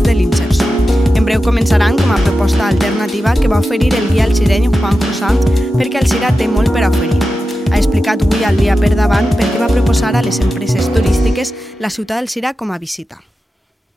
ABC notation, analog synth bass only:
X:1
M:4/4
L:1/16
Q:"Swing 16ths" 1/4=109
K:G#dor
V:1 name="Analog synth bass" clef=bass
A,,,2 z G,,, z A,,, B,,,3 B,,, B,,, z D,,2 F,, G,,, | C,,3 E,, z4 =F,,, =F,, z =A,,, z F,, ^A,,,2- | A,,,3 C,, z2 B,,,3 B,, z B,,, z B,, z G,,, | C,,3 E,, z4 =F,,, =F,, z =A,,, z F,, ^A,,,2- |
A,,,3 C,, z2 B,,,3 B,, z B,,, z B,, z D,, | G,,,2 z12 z2 |]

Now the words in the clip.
de l'IMSERSO. En breu començaran com a proposta alternativa que va oferir el guia al Sireny Juanjo Sanz perquè el CIRA té molt per a oferir. Ha explicat avui al dia per davant per què va proposar a les empreses turístiques la ciutat del CIRA com a visita.